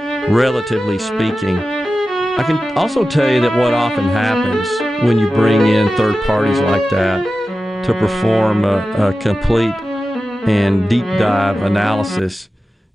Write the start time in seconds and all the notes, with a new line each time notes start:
Already playing: D4
0.22 G#4
0.50 A4
0.76 B4
1.01 A3
1.31 A4
1.59 D4
1.85 G#4
2.09 F#4
2.37 E4
2.62 D4
2.88 C#4
3.15 D4
3.41 E4
3.69 D4
3.95 C#4
4.23 B3
4.53 A4
4.80 D4
5.07 G#4
5.32 C#3
5.60 B4
5.86 F#4
6.13 A4
6.40 C#3
6.68 C#5
6.97 F4
7.25 B4
7.53 F#3
8.70 A3
8.98 C#4
9.28 D4
9.56 E4
9.85 C#4
10.15 B3
10.42 A3
10.72 G#3
11.02 F#3
11.29 C#4
11.57 F#3
11.84 C#4
12.10 F#3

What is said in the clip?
relatively speaking. I can also tell you that what often happens when you bring in third parties like that to perform a, a complete and deep dive analysis,